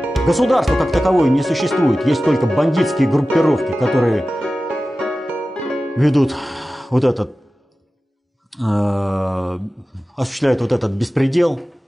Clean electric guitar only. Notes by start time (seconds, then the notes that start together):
0.04 A#4
0.15 A#4
0.42 G#4
0.68 C#5
0.94 A#4
1.19 A#4
1.60 G#4
1.71 G#4
2.12 A#4
2.24 A#4
2.50 G#4
2.77 G#4
3.30 A#4
3.73 G#4
3.85 G#4
4.28 A#4
4.42 A#4
4.70 G#4
4.99 C#5
5.29 A#4
5.60 G#4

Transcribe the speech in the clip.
Государство как таковое не существует. Есть только бандитские группировки, которые ведут вот этот, э, осуществляют вот этот беспредел.